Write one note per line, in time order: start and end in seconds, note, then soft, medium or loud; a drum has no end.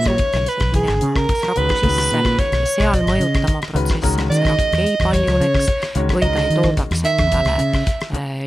0.00 0.16 A#2 medium
0.00 0.25 D#3 medium
0.00 0.25 G#3 medium
0.00 0.26 C#4 medium
0.00 0.26 F#4 medium
0.00 0.26 B4 medium
0.05 0.50 C#5 loud
0.05 kick medium
0.05 cross-stick medium
0.05 closed hi-hat soft
0.18 muted fretless electric bass stroke soft
0.18 kick loud
0.18 closed hi-hat medium
0.33 0.45 B1 medium
0.33 cross-stick medium
0.33 closed hi-hat soft
0.46 0.75 B4 medium
0.46 closed hi-hat medium
0.60 0.84 B1 medium
0.60 kick medium
0.60 cross-stick medium
0.60 closed hi-hat soft
0.74 1.18 G#4 medium
0.74 kick medium
0.74 closed hi-hat medium
0.87 1.00 G#1 medium
0.87 cross-stick medium
0.87 closed hi-hat soft
1.01 1.25 C#3 medium
1.01 closed hi-hat medium
1.16 1.59 A#4 medium
1.16 kick medium
1.16 cross-stick medium
1.29 kick loud
1.29 closed hi-hat medium
1.42 cross-stick medium
1.42 closed hi-hat soft
1.55 1.69 C#2 medium
1.55 1.73 D#3 medium
1.55 1.74 G#3 medium
1.55 1.74 C#4 medium
1.55 1.74 F#4 medium
1.55 1.74 B4 medium
1.55 2.41 B4 loud
1.55 closed hi-hat medium
1.69 kick medium
1.69 cross-stick medium
1.69 closed hi-hat soft
1.83 2.07 C#2 medium
1.83 2.54 D#3 medium
1.83 2.54 G#3 medium
1.83 2.54 C#4 medium
1.83 2.54 F#4 medium
1.83 2.54 B4 medium
1.83 kick medium
1.83 closed hi-hat medium
1.97 cross-stick medium
1.97 closed hi-hat soft
2.11 2.35 A#2 medium
2.11 closed hi-hat medium
2.25 kick medium
2.25 cross-stick medium
2.25 closed hi-hat soft
2.39 2.93 C#5 medium
2.39 kick loud
2.39 closed hi-hat medium
2.52 2.64 B1 medium
2.52 cross-stick medium
2.52 closed hi-hat soft
2.66 closed hi-hat medium
2.80 3.03 B1 medium
2.80 kick medium
2.80 cross-stick medium
2.80 closed hi-hat soft
2.93 3.72 D#5 medium
2.93 kick medium
2.93 closed hi-hat medium
3.06 3.19 G#1 medium
3.06 cross-stick medium
3.06 closed hi-hat soft
3.20 3.44 C#3 medium
3.20 closed hi-hat medium
3.35 kick medium
3.35 cross-stick medium
3.35 closed hi-hat soft
3.47 kick loud
3.47 closed hi-hat medium
3.62 cross-stick medium
3.62 closed hi-hat soft
3.74 3.87 C#2 medium
3.74 3.93 D#3 medium
3.74 3.93 G#3 medium
3.74 3.93 C#4 medium
3.74 3.93 F#4 medium
3.74 3.93 B4 medium
3.74 closed hi-hat medium
3.90 kick medium
3.90 cross-stick medium
4.02 4.27 C#2 medium
4.02 4.73 D#3 medium
4.02 4.73 G#3 medium
4.02 4.73 C#4 medium
4.02 4.73 F#4 medium
4.02 4.73 A#4 medium
4.02 kick medium
4.02 closed hi-hat medium
4.18 cross-stick medium
4.18 closed hi-hat soft
4.30 4.54 D#3 medium
4.30 5.14 D#5 loud
4.30 closed hi-hat medium
4.45 kick medium
4.45 cross-stick medium
4.45 closed hi-hat soft
4.59 kick loud
4.59 closed hi-hat medium
4.72 4.84 E2 medium
4.72 cross-stick medium
4.72 closed hi-hat soft
4.86 closed hi-hat medium
5.00 5.23 E2 medium
5.00 kick medium
5.00 cross-stick medium
5.00 closed hi-hat soft
5.12 5.95 C#5 medium
5.12 kick medium
5.12 closed hi-hat medium
5.27 5.39 C#2 medium
5.27 cross-stick medium
5.27 closed hi-hat soft
5.40 5.64 C#3 medium
5.40 closed hi-hat medium
5.54 kick medium
5.54 cross-stick medium
5.67 kick loud
5.67 closed hi-hat medium
5.82 cross-stick medium
5.82 closed hi-hat soft
5.95 6.07 C#2 medium
5.95 6.13 D#3 medium
5.95 6.13 G#3 medium
5.95 6.13 C#4 medium
5.95 6.13 F#4 medium
5.95 6.14 C#5 medium
5.95 closed hi-hat medium
6.09 kick medium
6.09 cross-stick medium
6.09 closed hi-hat soft
6.22 6.46 C#2 medium
6.22 6.92 D#3 medium
6.22 6.92 G#3 medium
6.22 6.93 C#4 medium
6.22 6.93 F#4 medium
6.22 6.93 A#4 medium
6.22 6.73 D#5 loud
6.22 kick medium
6.22 closed hi-hat medium
6.37 cross-stick medium
6.37 closed hi-hat soft
6.50 6.74 D#3 medium
6.50 closed hi-hat medium
6.63 kick medium
6.63 cross-stick medium
6.63 closed hi-hat soft
6.77 kick loud
6.77 closed hi-hat medium
6.91 7.03 E2 medium
6.91 cross-stick medium
6.91 closed hi-hat soft
7.05 8.11 E5 loud
7.05 closed hi-hat medium
7.18 7.42 E2 medium
7.18 kick medium
7.18 cross-stick medium
7.18 closed hi-hat soft
7.32 kick medium
7.32 closed hi-hat medium
7.45 7.57 C#2 medium
7.45 cross-stick medium
7.45 closed hi-hat soft
7.58 7.82 C#3 medium
7.58 closed hi-hat medium
7.73 kick medium
7.73 cross-stick medium
7.73 closed hi-hat soft
7.87 kick loud
7.87 closed hi-hat medium
8.01 cross-stick medium
8.01 closed hi-hat soft
8.13 8.20 C#2 medium
8.13 8.20 D#3 medium
8.13 8.20 G#3 medium
8.13 8.20 C#4 medium
8.13 8.20 F#4 medium
8.13 8.20 C#5 medium
8.13 closed hi-hat medium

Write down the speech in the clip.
suutelised minema kas raku sisse ja seal mõjutama protsesse, et see rakk ei paljuneks või ta ei toodaks endale äh,